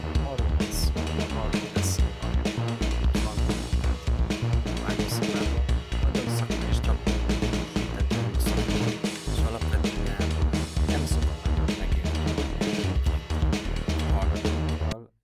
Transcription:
0.03 D#2
0.15 D#2, kick, ride
0.38 D#2, kick, ride
0.49 D#2, kick
0.60 snare, ride
0.73 D#1
0.83 kick, ride
0.96 D#2, snare
1.07 ride
1.19 snare
1.29 C#2, ride
1.42 D#1
1.53 snare, ride
1.64 snare
1.76 F#2, snare, ride
1.99 A#1, kick, ride
2.22 A#1, ride
2.34 A#1, kick
2.45 snare, ride
2.57 A#2, ride
2.68 ride
2.81 A#1, snare
2.91 ride
3.04 kick
3.15 A#1, snare, open hi-hat
3.27 A#1
3.37 A#1, kick, ride
3.49 snare, open hi-hat
3.73 A#1, kick, ride
3.84 A#1, kick, ride
4.07 A#1, kick, ride
4.19 A#1, kick
4.30 snare, ride
4.42 A#2
4.53 kick, ride
4.65 A#1, snare
4.77 ride
4.88 snare
4.99 G#1, snare, ride
5.11 A#2, ride
5.22 snare, ride
5.28 snare, ride
5.34 snare, ride
5.41 snare, ride
5.45 C#2, ride
5.57 kick
5.69 A#1, kick, ride
5.92 A#1, ride
6.03 A#1, kick
6.15 snare, ride
6.26 A#2, ride
6.39 ride
6.50 A#1, snare
6.61 ride
6.72 kick
6.84 A#1, kick, ride
6.96 A#1
7.07 A#1, snare, ride
7.29 snare, ride
7.42 A#1, snare, ride
7.53 A#1, snare, ride
7.76 A#1, snare, ride
7.88 A#1
8.00 kick, ride
8.10 A#2, snare, ride
8.34 A#1, kick, ride
8.46 snare, ride
8.57 snare, ride
8.68 G#1, snare, ride
8.75 snare, ride
8.80 A#2, snare, ride
8.87 snare, ride
8.92 ride
9.04 snare, open hi-hat
9.15 ride
9.27 G#1
9.38 D#2, kick, ride
9.61 D#2, ride
9.73 D#2, kick
9.84 snare, ride
9.96 D#1, ride
10.06 ride
10.19 D#2, snare
10.30 ride
10.42 kick
10.53 D#2, snare, open hi-hat
10.65 D#2
10.77 D#2, kick, ride
10.88 snare, open hi-hat
11.11 D#2, kick, ride
11.22 D#2, kick, ride
11.45 D#2, kick, ride
11.57 D#2, kick
11.68 snare, ride
11.80 D#1
11.92 kick, ride
12.03 D#2, snare
12.15 ride
12.26 snare
12.37 C#2, snare, ride
12.49 D#1, ride
12.61 snare, ride
12.67 snare, ride
12.73 snare, ride
12.78 snare, ride
12.84 F#2, ride
12.96 kick
13.06 D#2, kick, ride
13.30 D#2, ride
13.42 D#2, kick
13.53 snare, ride
13.65 D#1, ride
13.76 ride
13.88 D#2, snare
13.99 ride
14.10 kick
14.22 D#2, kick, ride
14.35 D#2, snare
14.45 D#2, snare, ride
14.69 ride
14.81 D#2

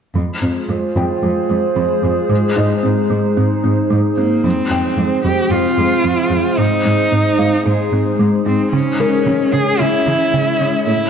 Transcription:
0.15 F2 F3 G#3 F4 G#4 C5
0.42 F2 C4
0.69 F2 G#3
0.96 F2 F3 G5
1.23 F2 G#3
1.50 F2 G#3
1.76 F2 F3
2.03 F2 G#3
2.30 G#2 G#3 D#4
2.56 G#2 D#4 D#5
2.83 G#2 C4
3.10 G#2 G#3
3.37 G#2 C4
3.64 G#2 C4
3.90 G#2 G#3
4.16 G#2 A#3 C4
4.44 F2 F3 G#3 C4 G#4 C5
4.71 F2 C4 G5
4.98 F2 G#3
5.24 F2 F3 G4
5.51 F2 F4
5.77 F2 G#3
6.04 F2 F3
6.31 F2 C4
6.58 G#2 G#3 D#4
6.85 G#2 D#4
7.12 G#2 C4
7.38 G#2 G#3 F5
7.66 G#2 G#3 G#4
7.92 G#2 C4
8.19 G#2 G#3
8.46 G#2 C4 D#4
8.72 C#3 C#4 C#5
8.99 C#3 G#3 A#4
9.26 C#3 E3 C#4 C#5
9.53 C#3 G#4
9.79 C#3 C#4 E4
10.07 C#3 E3
10.34 C#3
10.60 C#3 G#3
10.87 A2 A3 C4 E4 A4

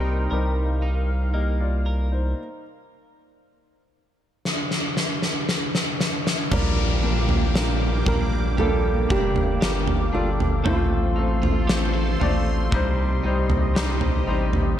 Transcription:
Already playing: C2 C3 G3 A#3 C4 D#4 G4 A#4 C5 G5 C6
0.31 C2 G3 C4 D#4 A#4 F5
0.82 D#4
1.34 A#3 G4 D#5
1.60 F4 D5
1.86 A#4
2.12 D#4 C5
4.45 snare
4.71 snare
4.97 snare
5.22 snare
5.49 snare
5.75 snare
6.00 snare
6.27 snare
6.49 A#1 A#2 G3 A#3 D4 F4 G4 A#4 D5 F5 G5 D6, kick, floor tom, crash, downlifter
7.02 G3 D4 F4 A#4
7.29 floor tom
7.54 G3 D4 F4 G4 A#4, snare
8.06 A#1 G3 D4 F4 A#4, kick, floor tom
8.57 G3 A#3 D4 F4 G4 A4, floor tom
9.09 F1 G3 D4 F4 G4 A#4, kick
9.36 floor tom
9.61 G1 G3 D4 F4 G4 A#4, snare
9.88 floor tom
10.13 G1 G3 D4 F4 A4
10.40 floor tom
10.64 A1 A2 A3 C4 F4 A4 C5 C6, floor tom
11.16 A3 C4 D#4 F4 A4
11.42 F4, floor tom
11.67 A3 C4 F4 G4 C5, snare
11.94 A4
12.20 A1 A3 C4 F4 D5, floor tom
12.70 C2 C3 G3 C4 D#4 G4 C5 D#5, kick, floor tom
13.23 C2 G3 C4 D#4 C5
13.50 floor tom
13.75 G3 C4 D#4 G4 C5, snare
14.01 floor tom
14.27 A1 G3 C4 D#4 C5
14.53 floor tom

